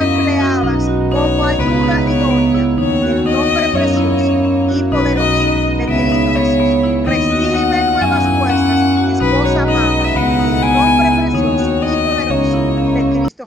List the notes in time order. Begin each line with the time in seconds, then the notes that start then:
Already playing: F#2 F#3 A#3 E4 D#5
0.16 C#4
0.40 F#4
0.63 B1 G#3 B3 D#4
0.87 F#4
1.12 D#4 C#5
1.59 C#2 C#3 B3 E4 B4
1.83 D#4
2.07 B3 C#5
2.31 B3
2.54 E4
2.78 D#2 D#3 C#4 D#4 F#4 C#5
3.02 F#4
3.26 D#4 D#5
3.73 F#2 F#3 A#3 C#4 E4 C#5
3.97 E4
4.21 C#4
4.45 C#4
4.69 F#4
4.92 B1 G#3 B3 D#4 B4
5.16 F#4 D#5
5.40 D#4
5.87 C#2 C#3 B3 C#4 E4 E5
6.12 D#4
6.36 B3 C#5
6.60 B3
6.83 E4
7.06 D#2 D#3 C#4 D#4 F#4 D#5
7.30 F#4
7.54 D#4 F#5
8.00 F#2 F#3 A#3 C#4 E4 G#5
8.26 E4
8.49 C#4 F#5
8.73 C#4
8.97 F#4
9.20 B1 G#3 B3 D#4 B4
9.45 F#4 C#5
9.68 D#4 D#5
10.04 E5
10.15 C#2 C#3 B3 E4 F#5
10.40 D#4
10.62 B3 G#5
10.87 B3
11.11 E4
11.34 D#2 D#3 C#4 D#4 F#4 C#5
11.58 F#4
11.82 D#4 D#5
12.29 C#2 C#3 A#3 C#4 D#4 E4 C#5
12.54 E4
12.78 C#4
13.01 C#4
13.25 E4